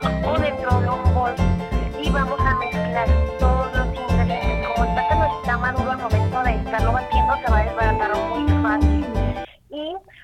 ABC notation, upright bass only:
X:1
M:4/4
L:1/8
Q:"Swing" 1/4=178
K:C
V:1 name="Upright bass" clef=bass
C,, G,, A,, z G,, z E,, z | F,,, z A,,, z A,,, z F,,, z | F,,, C,, D,, z C,, z A,,, z | F,,, z A,,, z A,,, z F,,, z |
C,, G,, A,, z G,, z A,,, z | G,,, z B,,, z C,, z G,,, z | G,,, D,, F,, z D,, z G,,, z |]